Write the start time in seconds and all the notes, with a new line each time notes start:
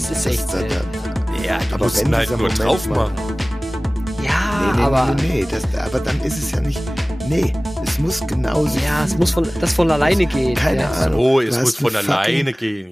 Already playing: A2 A3
0.04 A1 A3, open hi-hat
0.15 A1 A3, closed hi-hat, mid tom
0.26 A3, kick, closed hi-hat
0.38 A1 A3, closed hi-hat, mid tom
0.49 A1 E4, open hi-hat
0.60 A1 A3, closed hi-hat, mid tom
0.71 A3, kick, clap, closed hi-hat
0.82 A1 A3, closed hi-hat, mid tom
0.93 A1 A3, open hi-hat
1.05 A1 A3, closed hi-hat, mid tom
1.16 A3, kick, closed hi-hat
1.27 A1 E3 A3 E4, closed hi-hat, mid tom
1.38 A1 A3, open hi-hat
1.50 A1 E3 A3 E4, closed hi-hat, mid tom
1.61 A3, kick, clap, open hi-hat
1.72 A1 A3, closed hi-hat, mid tom
1.83 A1 A3, open hi-hat
1.94 A1 A3, closed hi-hat, mid tom
2.05 E4, kick, closed hi-hat
2.17 A1 A3, closed hi-hat, mid tom
2.28 A1 A3, open hi-hat
2.39 A1 A3, closed hi-hat, mid tom
2.50 A3, kick, clap, closed hi-hat
2.62 A1 A3, closed hi-hat, mid tom
2.73 A1 A3, open hi-hat
2.84 A1 E4, closed hi-hat, mid tom
2.95 A3, kick, closed hi-hat
3.06 A1 A3, closed hi-hat, mid tom
3.17 A1 E3 A3 E4, open hi-hat
3.29 A1 A3, closed hi-hat, mid tom
3.40 A3, kick, clap, closed hi-hat
3.51 A1 A3, closed hi-hat, mid tom
3.62 A1 E4, open hi-hat
3.74 A1 A3, closed hi-hat, mid tom
3.84 A3, kick, closed hi-hat
3.96 A1 A3, closed hi-hat, mid tom
4.07 A1 A3, open hi-hat
4.18 A1 A3, closed hi-hat, mid tom
4.29 A3, kick, clap, closed hi-hat
4.41 A1 E4, closed hi-hat, mid tom
4.52 A1 A3, open hi-hat
4.63 A1 A3, closed hi-hat, mid tom
4.74 A3, kick, closed hi-hat
4.85 A1 E3 A3 E4, closed hi-hat, mid tom
4.96 A1 C4, clap, open hi-hat
5.08 A1 E3 A3 C4 E4, closed hi-hat, mid tom
5.19 A#3, kick, snare, clap, open hi-hat
5.30 A1 E4, closed hi-hat, mid tom
5.41 A1 A#3, open hi-hat
5.53 A1 A4, snare, closed hi-hat, mid tom
5.64 A2 A3, kick, closed hi-hat
5.75 A1 A3, closed hi-hat, mid tom
5.86 A1 A3, open hi-hat
5.98 A1 A3, closed hi-hat, mid tom
6.08 A3, kick, clap, closed hi-hat
6.20 A1 E4, closed hi-hat, mid tom
6.31 A1 A3, open hi-hat
6.42 A1 A3, closed hi-hat, mid tom
6.53 A3, kick, closed hi-hat
6.65 A1 A3, closed hi-hat, mid tom
6.76 A1 E3 A3 E4, open hi-hat
6.87 A1 A3, closed hi-hat, mid tom
6.98 E4, kick, clap, closed hi-hat
7.09 A1 A3, closed hi-hat, mid tom
7.20 A1 A3, open hi-hat
7.32 A1 A3, closed hi-hat, mid tom
7.43 A3, kick, closed hi-hat
7.54 A1 A3, closed hi-hat, mid tom
7.65 A1 A3, open hi-hat
7.77 A1 E4, closed hi-hat, mid tom
7.87 A3, kick, clap, closed hi-hat
7.99 A1 A3, closed hi-hat, mid tom
8.10 A1 A3, open hi-hat
8.21 A1 A3, closed hi-hat, mid tom
8.32 A3, kick, closed hi-hat
8.44 A1 E3 A3 E4, closed hi-hat, mid tom
8.55 A1 E4, open hi-hat
8.66 A1 E3 A3 E4, closed hi-hat, mid tom
8.77 A3, kick, clap, open hi-hat
8.88 A1 A3, closed hi-hat, mid tom
8.99 A1 A3, open hi-hat
9.11 A1 A3, closed hi-hat, mid tom
9.22 A3, kick, closed hi-hat
9.33 A1 E4, closed hi-hat, mid tom
9.44 A1 A3, open hi-hat
9.56 A1 A3, closed hi-hat, mid tom
9.67 A3, kick, clap, closed hi-hat
9.78 A1 A3, closed hi-hat, mid tom
9.89 A1 A3, open hi-hat
10.00 A1 A3, closed hi-hat, mid tom
10.11 E4, kick, closed hi-hat
10.23 A1 A3, closed hi-hat, mid tom
10.34 A1 E3 A3 E4, open hi-hat
10.45 A1 A3, closed hi-hat, mid tom
10.56 A3, kick, clap, closed hi-hat
10.68 A1 A3, closed hi-hat, mid tom
10.79 A1 A3, open hi-hat
10.90 A1 E4, closed hi-hat, mid tom
11.01 A3, kick, closed hi-hat
11.12 A1 A3, closed hi-hat, mid tom